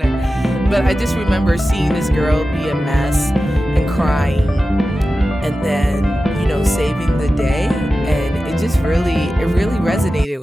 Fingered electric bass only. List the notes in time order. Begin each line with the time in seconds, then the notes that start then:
0.04 C3
0.35 B1
0.56 C2
0.76 C3
1.07 E2
1.28 G2
1.49 D2
1.80 D3
2.00 D2
2.21 D3
2.52 F2
2.73 D3
2.94 D3
3.26 C2
3.46 D2
3.68 D3
3.98 F2
4.19 A1
4.39 G1
4.70 G2
4.89 G1
5.11 G2
5.42 B1
5.62 G2
5.83 G2
6.14 F1
6.35 G1
6.56 G2
6.87 B1
7.08 D2
7.29 D2
7.60 D3
7.81 D2
8.01 D3
8.33 F2
8.53 E2
8.74 F2
9.06 E2
9.26 F2
9.47 F3
9.79 A2
9.98 C2
10.20 F2